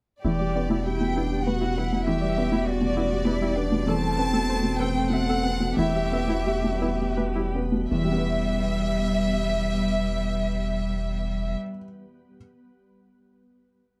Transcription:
0.23 E1 E2 G3 B3 E4 G4 B4 D5
0.39 G3 D5
0.55 B3 B4 D5
0.70 B2 E4
0.85 G3 E4 G4 G5
1.01 B2
1.16 B3 D4 E4 B4
1.32 G3
1.45 B2 F#4 B4 F#5
1.61 G3 E4
1.77 B3 E4 B4
1.92 B2
2.06 E2 E4 G4 E5
2.21 G3 D5
2.37 B3 B4 D5
2.52 B2 E4
2.65 G3 F#4 G4 D5
2.81 B2
2.97 B3 E4 B4
3.12 G3
3.25 B2 E4 B4
3.41 G3 E4
3.56 B3 D4 B4
3.72 B2
3.86 E2 A3 C4 A4 A5
4.02 A3 A5
4.18 C4 B4 A5
4.33 B2 A4
4.49 A3 C5
4.63 B2
4.79 C4 A4 B4 G5
4.95 A3
5.10 B2 E5 F#5
5.26 A3 A4
5.43 C4 B4
5.60 B2
5.76 E1 E2 G3 B3 E4 G4 B4 E5
5.94 G3 E5
6.12 B3 B4 E5
6.28 B2 E4
6.46 G3 G4
6.64 B2
6.82 B3 E4 B4
7.00 G3
7.17 B2 B4
7.35 G3 E4
7.55 B3 B4
7.72 B2
7.89 E1 E2 G3 B3 B4 E5
7.98 E3
8.04 G3
8.12 B3
8.18 B4

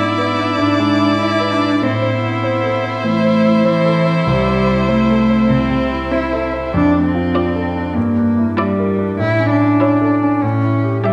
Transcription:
Already playing: G#2 B3 D4 E4 D5
0.18 B4
0.38 D4
0.59 G#2 D4
0.79 G#3
0.99 E4
1.20 E4 D5
1.40 B4
1.51 D4
1.61 D4
1.82 A2 C4 E4 C5
2.02 C4
2.13 B3
2.22 E4
2.43 C5
2.63 A4
2.84 C4
3.04 E3 A3
3.24 C4
3.45 E4
3.65 E3 C5
3.86 A4
4.06 C4
4.26 C2 G3
4.47 C4
4.68 E4
4.88 A3 C5
5.09 A4
5.30 C4
5.50 C2 C4
5.70 C3
5.91 E4
6.12 E4 C5
6.32 A4
6.53 C4
6.74 F2 D4
6.94 D4
7.04 C4
7.15 F4
7.35 F4 D5
7.56 A4
7.76 D4
7.96 G2 A#3
8.17 D4
8.37 E4
8.57 G3 E4 D5
8.79 A#4
8.98 D4
9.19 A2 E4
9.40 C#4
9.50 D4
9.60 E4
9.80 E4 C#5
10.01 A4
10.22 C#4
10.42 A2 C#4
10.64 E4
10.84 G4
11.04 G3 G4 E5

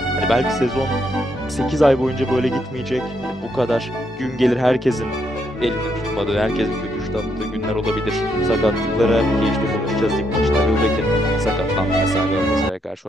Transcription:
Already playing: F#2 F#3 A3 D4 F#5
0.00 F#1 F#2 A4 F#5
0.21 A3 D4 A5 D6
0.43 A3 D4 E5 A5 D6
0.67 G1 G2 D5 G5
0.88 D3 B3 D4 G5 B5
1.11 B3 D4 C#5 G5 B5
1.35 D2 G4 B4 D5
1.58 B3 D4 G5 B5
1.78 B3 D4 G5
1.83 G5 B5
2.03 G1 G2 G4 E5
2.24 G3 B3 E4 C#5 E5 B5
2.28 G5
2.48 B3 E4 B4 E5 G5
2.53 B5
2.73 G1 G2 A4 B4 E5
2.95 B3 E4 E5 G5
3.00 B5
3.19 B3 E4 G4 E5 B5
3.23 G5
3.44 A1 A2 F#4 A5
3.68 A3 D4 F#5 A5 D6
3.92 A3 D4 D5 F#5 A5 D6
4.16 A1 A2 B3
4.41 A3 C#4 E5 A5 C#6
4.64 A3 C#4 E4 C#5 E5 A5 C#6
4.88 D2 D3 F#4 A4
5.11 A3 D5 D6
5.35 A4 C#5 D6
5.57 A1 E4 F#4 B4
5.81 F#5 D6
6.02 A4 D6
6.26 F#1 F#2 D4 F#4
6.48 A3 C#4 D6
6.71 D4 A4 D6
6.94 F#1 A3 D4
7.17 D5 D6
7.40 A4 D6
7.62 A1 A2 E4
7.84 A3 A4 C#6
8.06 G4 A4 C#6
8.30 E1 C#4 F#4
8.53 C#5 C#6
8.75 E4 A4 C#6
8.98 C#2 C#3 C#4 E4
9.20 A3 A5
9.42 A4 A5
9.65 C#2 E4 F#4
9.87 E4 E5 A5
10.09 G4 A4 A5
10.32 D2 D3 F#4 A4
10.54 D4 D5 F#5
10.77 A4 C#5 F#5
11.00 A1 D4 B4 D5
11.23 F#5
11.46 A4 D5 F#5
11.68 G1 G2 B4
11.91 G3 E5 F#5
12.14 F#4 D5 F#5
12.36 D2 G4 C#5
12.61 F#5

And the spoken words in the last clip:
Hani belki sezon 8 ay boyunca böyle gitmeyecek. Hani bu kadar gün gelir herkesin elinin tutmadığı, herkesin kötü şut attığı günler olabilir. Sakatlıklara ki işte konuşacağız lig maçında Wilbeck'in sakatlandı mesela Galatasaray'a karşı.